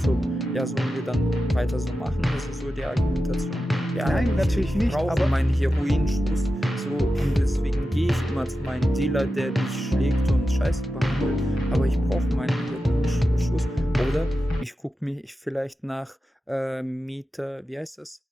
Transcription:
<<
  \new Staff \with { instrumentName = "Ambient pad" } { \time 4/4 \key bes \lydian \tempo 4 = 82 <bes, d' a'>1 | <c f e'>1 | <bes, f' a'>1 | <c bes e'>1 |
<bes, d' a'>1 | }
  \new Staff \with { instrumentName = "FM electric piano" } { \time 4/4 \key bes \lydian <f bes c' d' a'>4. <f bes c' d' bes'>16 r2 r16 | <f c' d' e' a'>4. <f c' d' e' c''>16 r2 r16 | <g bes d' f' a'>4. <g bes d' f' bes'>16 r2 r16 | <g c' d' e' bes'>4. <g c' d' e' c''>16 r4. <g c' d' e' bes'>8. |
<f bes c' d' a'>4. <f bes c' d' bes'>16 r2 r16 | }
  \new Staff \with { instrumentName = "Analog synth bass" } { \clef bass \time 4/4 \key bes \lydian r4. bes,,4 r16 f,,4 r16 | d,,8 r4 d,,4 a,,16 d,16 d,8. r16 | g,,8. r8. g,,4 r16 f,,4~ f,,16 | c,8 r4 c,4 g,,16 g,,16 g,,4 |
bes,,8. r8. bes,,4 r16 f,,4 r16 | }
  \new DrumStaff \with { instrumentName = "Drums" } \drummode { \time 4/4 <hh bd>16 hh16 hh16 hh16 <hh sn>16 hh16 <hh bd>16 hh16 <hh bd>16 hh16 hh16 hh16 <hh sn>16 hh16 hh8 | <hh bd>16 hh16 hh16 <hh sn>16 <hh sn>16 hh16 hh16 hh16 <hh bd>16 hh16 <hh bd>16 hh16 <hh sn>16 hh16 hh8 | <hh bd>16 hh16 hh16 hh16 <hh sn>16 hh16 <hh bd>16 hh16 <hh bd>16 hh16 hh16 hh16 <hh sn>16 hh16 hh8 | <hh bd>16 hh16 hh16 <hh sn>16 <hh sn>16 hh16 hh16 hh16 <hh bd>16 hh16 <hh bd>16 hh16 <hh sn>16 hh16 hh8 |
<cgho hh bd>16 <cgho hh>16 hh16 <cgho hh>16 <cgho hh sn>16 <cgho hh>16 <hh bd>16 <cgho hh>16 <cgho hh bd>16 <cgho hh>16 hh16 <cgho hh>16 <cgho hh sn>16 <cgho hh>16 hh16 cgho16 | }
>>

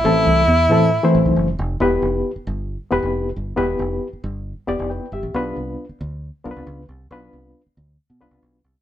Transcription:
<<
  \new Staff \with { instrumentName = "Reed electric piano" } { \time 4/4 \key e \phrygian \tempo 4 = 136 << { r1 | r1 | r2. <b' g''>8 <g' e''>8~ | <g' e''>8 r2. r8 |
r1 | } \\ { <e a c' e' a'>8. r8. <e a c' e' a'>8 r16 <e a c' e' c''>4 r8. | <b e' g' b'>4 r4. <b e' g' b'>8. r8. | <b e' g' b'>4 r4. <b e' g' d''>8. r8. | <b d' f' b'>4 r4. <b d' f' bes' b'>8. r8. |
<b d' f' b'>4 r4. <b d' f' b'>8. r8. | } >> }
  \new Staff \with { instrumentName = "Tenor saxophone" } { \time 4/4 \key e \phrygian e'2.~ e'8 r8 | r1 | r1 | r1 |
r1 | }
  \new Staff \with { instrumentName = "Fingered electric bass" } { \clef bass \time 4/4 \key e \phrygian a,,8 c,8 e,8 a,8. r16 a,,16 b,,16 fis,,8 f,,8 | e,,8 f,,8 r8 g,,8. r16 e,,16 f,,8. g,,8 | e,,8 f,,8 r8 g,,8. r16 e,,16 f,,8 r16 g,,16 a,,16 | b,,8 c,8 r8 d,8. r16 b,,16 c,16 cis,8 c,8 |
b,,8 c,8 r8 d,8 r16 b,16 b,,16 c,16 b,,8 c,16 r16 | }
>>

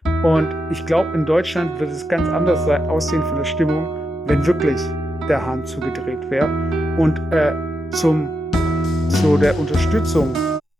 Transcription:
<<
  \new Staff \with { instrumentName = "Harp" } { \time 7/8 \key e \minor \tempo 4 = 99 e'8 g'4 e'4 fis'4 | dis'8 fis'4 dis'4 fis'4 | e'8 g'4 e'4 fis'4 | e'8 g'4 e'4 fis'4 |
e'4 fis'4 e'4 dis'8 | }
  \new Staff \with { instrumentName = "Upright bass" } { \clef bass \time 7/8 \key e \minor e,2.~ e,8 | e,2.~ e,8 | e,2.~ e,8 | e,2.~ e,8 |
e,4 g,8 r8 e,8. dis8. | }
  \new DrumStaff \with { instrumentName = "Drums" } \drummode { \time 7/8 r4 r4 r4. | r4 r4 r4. | r4 r4 r4. | r4 r4 r4. |
<hh bd>8 hh8 <hh sn>8 <hh bd sn>8 <hh bd>8 hh8 hh8 | }
>>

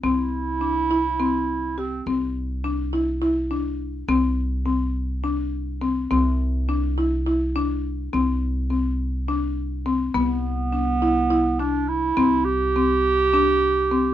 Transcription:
<<
  \new Staff \with { instrumentName = "Clarinet" } { \time 7/8 \key c \major \tempo 4 = 104 e'2. c'8 | r2. r8 | r2. r8 | r2. r8 |
r2. r8 | b2~ b8 d'8 e'8~ | e'8 g'2. | }
  \new Staff \with { instrumentName = "Marimba" } { \time 7/8 \key c \major c'4 d'8 e'8 c'4 g'8 | c'4 d'8 e'8 e'8 d'4 | c'4 c'4 d'4 c'8 | c'4 d'8 e'8 e'8 d'4 |
c'4 c'4 d'4 c'8 | b4 d'8 e'8 e'8 d'4 | c'4 c'4 d'4 c'8 | }
  \new Staff \with { instrumentName = "Upright bass" } { \clef bass \time 7/8 \key c \major c,2.~ c,8 | c,2.~ c,8 | c,2.~ c,8 | c,2.~ c,8 |
c,2.~ c,8 | c,2.~ c,8 | c,2.~ c,8 | }
>>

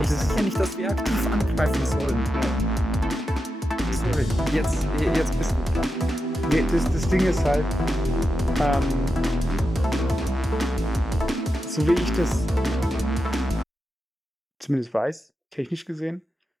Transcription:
<<
  \new Staff \with { instrumentName = "Synth stab" } { \time 4/4 \key a \dorian \tempo 4 = 176 <a e' a'>8. <a e' a'>16 r8 <a e' a'>16 r4 <a e' a'>4~ <a e' a'>16~ | <a e' a'>8. <a e' a'>16 r8 <a e' a'>16 r4 <a e' a'>4~ <a e' a'>16~ | <a e' a'>8. <a e' a'>16 r8 <a e' a'>16 r4 <a e' a'>16 r4 | r8. <e b e'>16 r8 <e b e'>16 r4 <e b e'>4~ <e b e'>16~ |
<e b e'>8. <e b e'>16 r8 <e b e'>16 r4 <e b e'>4~ <e b e'>16~ | <e b e'>8. <e b e'>16 r8 <e b e'>16 r4 <e b e'>4~ <e b e'>16~ | <e b e'>8. <e b e'>16 r8 <e b e'>16 r4 <e b e'>4~ <e b e'>16 | r8. <a e' a'>16 r8 <a e' a'>16 r4 <a e' a'>4~ <a e' a'>16~ |
<a e' a'>8. <a e' a'>16 r4. r16 <a e' a'>4~ <a e' a'>16~ | <a e' a'>8. <a e' a'>16 r8 <a e' a'>16 r4 <a e' a'>4~ <a e' a'>16 | }
  \new Staff \with { instrumentName = "Synth drone" } { \time 4/4 \key a \dorian <a c' e'>1~ | <a c' e'>1~ | <a c' e'>1 | <e b e' g'>1~ |
<e b e' g'>1~ | <e b e' g'>1~ | <e b e' g'>1 | <a c'>1~ |
<a c'>1~ | <a c'>1 | }
  \new Staff \with { instrumentName = "FM bass" } { \clef bass \time 4/4 \key a \dorian a,,4 r2 a,,4 | r2 c,4. a,,8~ | a,,4 r2 a,,8 a,,8 | r2 g,,4. e,,8~ |
e,,4 r2 e,,4 | r2 g,,4. e,,8~ | e,,4 e,,2~ e,,8 e,,8 | r2 c,4. a,,8~ |
a,,4 r2 a,,4 | r2 c,4. a,,8 | }
  \new Staff \with { instrumentName = "Wobble bass" } { \clef bass \time 4/4 \key a \dorian r1 | a,,8 c,4. r2 | r1 | e,,8 g,,4. r2 |
r1 | e,,8 g,,4. r2 | r1 | a,,8 c,4. r2 |
r1 | a,,8 c,4. r2 | }
  \new DrumStaff \with { instrumentName = "Drums" } \drummode { \time 4/4 <hh bd>8 <hh bd>16 hh16 <hh sn>16 sn16 <hho bd>16 <hh sn>16 hh8 <hh bd>16 hh16 <hh sn>16 sn16 hh16 sn16 | <hh bd>8 <hh bd>16 hh16 <hh sn>16 sn16 <hh bd>16 <hh sn>16 <hh sn>8 <hh bd>8 <hh sn>8 <hh sn>8 | <hh bd>8 <hh bd>16 hh16 <hh sn>16 sn16 <hho bd>16 <hh sn>16 hh8 <hh bd>16 hh16 <hh sn tommh>16 <sn tommh>16 hh16 <sn toml>16 | <cymc hh bd>8 <hh bd cymr>16 hh16 <hh sn>16 sn16 <hh bd cymr>16 <hh sn>16 <hh sn>8 <hh bd cymr>8 <hh sn>8 <hh cymr sn>8 |
<hh bd>8 <hh bd cymr>16 hh16 <hh sn>16 sn16 <hho bd cymr>16 <hh sn>16 hh8 <hh bd cymr>16 hh16 <hh sn>16 sn16 <hh cymr>16 sn16 | <hh bd>8 <hh bd cymr>16 hh16 <hh sn>16 sn16 <hh bd cymr>16 <hh sn>16 <hh sn>8 <hh bd cymr>8 <hh sn>8 <hh cymr sn>8 | <hh bd>8 <hh bd cymr>16 hh16 <hh sn>16 sn16 <hho bd cymr>16 <hh sn>16 hh8 <hh bd cymr>16 hh16 <hh sn>16 sn16 <hh cymr>16 sn16 | <hh bd>8 <hh bd cymr>16 hh16 <hh sn>16 sn16 <hh bd cymr>16 <hh sn>16 <hh sn>8 <hh bd cymr>8 <hh sn>8 <hh cymr sn>8 |
<hh bd>8 <hh bd cymr>16 hh16 <hh sn>16 sn16 <hho bd cymr>16 <hh sn>16 hh8 <hh bd cymr>16 hh16 <hh sn>16 sn16 <hh cymr>16 sn16 | <hh bd>8 <hh bd cymr>16 hh16 <hh sn>16 sn16 <hh bd cymr>16 <hh sn>16 <hh sn>8 <hh bd cymr>8 <hh sn>8 <hh cymr sn>8 | }
>>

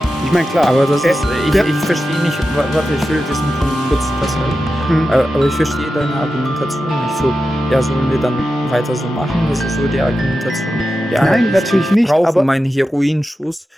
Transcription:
<<
  \new Staff \with { instrumentName = "Glockenspiel" } { \time 4/4 \key d \dorian \tempo 4 = 100 c'''4 d'''4 f'''8 g'''4 f'''8~ | f'''4 r8 d'''8 c'''4 r4 | d'''4 e'''8 f'''8 e'''8. d'''8. a''8~ | a''2.~ a''8 r8 |
g'''4 a'''8 b'''8 a'''8. g'''8. d'''8 | }
  \new Staff \with { instrumentName = "Overdriven electric guitar" } { \time 4/4 \key d \dorian <d f b d' g'>8 <f b d' g'>16 <b d' g'>16 <d f b d' g'>16 <b d' g'>8 <b d' g'>8 <b d' g'>16 <f b d' g'>8 <d f b d' g'>16 <b d' g'>8 <b d' g'>16 | <d f b d' g'>8 <f b d' g'>16 <b d' g'>16 <d f b d' g'>16 <b d' g'>8 <b d' g'>8 <b d' g'>16 <f b d' g'>8 <d f b d' g'>16 <b d' g'>8 <b d' g'>16 | <d a d' f'>2.~ <d a d' f'>8 <d a d' f'>8 | <d a d'>2.~ <d a d'>8 <a, e a c' e'>8~ |
<a, e a c' e'>2. <a, e a c' e'>8 <a, e a c' e'>8 | }
  \new Staff \with { instrumentName = "Overdriven electric guitar" } { \time 4/4 \key d \dorian <d f b d' g'>8 <f b d' g'>16 <b d' g'>16 <d f b d' g'>8 <f b d' g'>8. <b d' g'>16 <f b d' g'>16 <b d' g'>16 <d f b d' g'>8 <f b d' g'>16 <b d' g'>16 | <d f b d' g'>8 <f b d' g'>16 <b d' g'>16 <d f b d' g'>8 <f b d' g'>8. <b d' g'>16 <f b d' g'>16 <b d' g'>16 <d f b d' g'>8 <f b d' g'>16 <b d' g'>16 | d8 d8 f8 d8 a8 d8 f8 e'8 | d8 d8 f8 d8 a8 d8 f8 a,8 |
a,8 e8 g8 e8 c'8 e8 g8 e'8 | }
  \new Staff \with { instrumentName = "Picked electric bass" } { \clef bass \time 4/4 \key d \dorian d,8 r4. d,8 d4. | d,4. d,8 c8 b,,8 c,8 d,8 | d,2 d8 r4. | d,2 d8 r4 a,,8~ |
a,,4. r8 a,8 r4. | }
  \new DrumStaff \with { instrumentName = "Drums" } \drummode { \time 4/4 <hho bd>8 hho8 <hho sn>8 hho8 <hho bd>8 <hho bd>8 <hho sn>16 sn16 hho8 | <hho bd>8 hho8 <hho sn>8 hho8 <hho bd>8 <hho bd>8 sn16 tommh16 toml16 tomfh16 | r4 r4 r4 r4 | r4 r4 r4 r4 |
r4 r4 r4 r4 | }
>>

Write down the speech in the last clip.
ich meine, klar. Aber das äh, ist, ich, ich verstehe nicht, wa- warte, ich will diesen Punkt kurz festhalten. mh, Aber aber ich verstehe deine Argumentation nicht. So, ja, sollen wir dann weiter so machen? Das ist so die Argumentation. Ja, Nein, ich, natürlich ich nicht, brauche aber- meinen Heroinschuss.